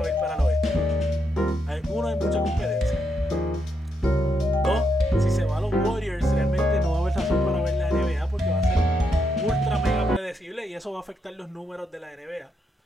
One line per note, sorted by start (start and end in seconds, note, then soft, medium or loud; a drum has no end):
0.00 0.35 D#2 medium
0.00 closed hi-hat soft
0.05 0.16 D#5 medium
0.17 0.29 G5 medium
0.27 0.34 F5 medium
0.27 open hi-hat soft
0.38 0.73 D2 medium
0.38 0.65 D#5 medium
0.38 open hi-hat soft
0.63 1.10 D5 medium
0.63 snare medium
0.63 ride medium
0.75 1.80 D#2 medium
0.75 0.97 A#3 medium
0.75 0.97 D#4 soft
0.75 0.98 G#4 soft
0.75 0.98 D5 medium
0.88 snare soft
1.00 snare soft
1.12 closed hi-hat soft
1.36 1.47 G3 medium
1.36 1.47 C4 medium
1.36 1.48 F4 medium
1.36 1.48 A#4 medium
1.36 open hi-hat soft
1.48 open hi-hat soft
1.84 2.53 D#2 medium
1.84 2.20 D5 medium
1.84 open hi-hat soft
2.21 2.43 G3 medium
2.21 2.43 C4 soft
2.21 2.43 F4 soft
2.21 2.43 A#4 medium
2.21 2.33 D#5 medium
2.21 closed hi-hat soft
2.35 2.40 G5 medium
2.45 2.59 F5 medium
2.45 snare medium
2.56 2.91 A#2 medium
2.56 2.74 D#5 medium
2.56 open hi-hat soft
2.72 2.81 C5 medium
2.81 3.28 D5 medium
2.81 kick medium
2.81 ride medium
2.93 3.99 D#2 medium
3.18 kick medium
3.30 3.52 F3 medium
3.30 3.52 A#3 medium
3.30 3.52 D#4 soft
3.30 3.53 G#4 medium
3.30 closed hi-hat medium
3.54 open hi-hat soft
3.67 closed hi-hat soft
3.91 open hi-hat soft
4.02 5.08 C#2 medium
4.02 4.59 C3 soft
4.02 4.59 G3 medium
4.02 4.59 F4 soft
4.02 4.59 A#4 medium
4.02 4.38 C#5 medium
4.02 open hi-hat soft
4.40 4.53 D#5 medium
4.40 closed hi-hat soft
4.53 4.65 G5 medium
4.64 4.75 A#3 medium
4.64 4.75 D#4 medium
4.64 4.75 G#4 medium
4.64 4.75 C#5 medium
4.64 4.76 F5 medium
4.64 open hi-hat soft
4.76 5.01 D#5 medium
4.76 open hi-hat soft
5.00 5.45 C#5 medium
5.00 kick medium
5.00 ride medium
5.12 6.17 G#1 medium
5.12 5.34 G3 medium
5.12 5.34 C4 medium
5.12 5.35 F4 soft
5.12 5.35 A#4 medium
5.49 open hi-hat soft
5.72 5.83 G3 medium
5.72 5.84 C4 medium
5.72 5.84 F4 medium
5.72 5.84 G4 medium
5.85 closed hi-hat soft
6.21 7.14 C#2 medium
6.21 6.43 G#3 medium
6.21 6.43 C#4 soft
6.21 6.43 G4 soft
6.21 6.44 C5 medium
6.21 6.59 C#5 medium
6.21 open hi-hat soft
6.58 6.79 A#3 medium
6.58 6.79 D#4 medium
6.58 6.80 G#4 medium
6.58 6.80 C#5 medium
6.58 6.70 D#5 medium
6.58 closed hi-hat medium
6.81 7.20 F5 loud
6.81 open hi-hat soft
6.94 open hi-hat soft
7.18 7.29 D2 medium
7.18 8.00 D#5 medium
7.18 snare medium
7.18 ride medium
7.30 8.35 C#2 medium
7.30 7.52 G3 medium
7.30 7.52 C4 medium
7.30 7.52 F4 medium
7.30 7.52 A#4 medium
7.66 closed hi-hat soft
7.90 8.02 G3 medium
7.90 8.02 C4 medium
7.90 8.02 F4 medium
7.90 8.02 A#4 medium
7.90 open hi-hat soft
8.02 open hi-hat soft
8.39 8.74 F#2 medium
8.39 8.64 E5 medium
8.39 ride medium
8.63 8.97 F#5 medium
8.63 kick medium
8.63 crash medium
8.75 9.11 E2 medium
8.75 9.31 A#3 medium
8.75 9.31 D#4 medium
8.75 9.31 G#4 medium
8.75 9.32 C#5 medium
8.75 hi-hat pedal medium
9.00 9.11 G#5 medium
9.00 kick medium
9.00 ride soft
9.12 9.47 D#2 loud
9.12 9.49 E5 loud
9.12 ride medium
9.36 snare soft
9.48 9.83 C#2 medium
9.48 10.16 F#5 loud
9.48 ride medium
9.61 snare soft
9.73 snare soft
9.84 10.16 A#1 medium
9.84 10.06 A3 medium
9.84 10.06 D4 medium
9.84 10.06 G4 medium
9.84 10.07 C5 medium
9.84 hi-hat pedal medium
9.84 ride medium
10.08 10.16 G#3 medium
10.08 10.16 C#4 medium
10.08 10.16 F#4 medium
10.08 10.16 B4 medium